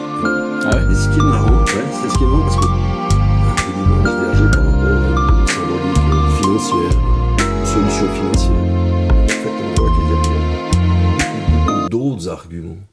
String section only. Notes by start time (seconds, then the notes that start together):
Already playing: D3 D4 F4
0.72 F3 A#3 G4
4.53 D3 A#3 F4
7.39 E3 G#4
8.34 D#3 A3 F4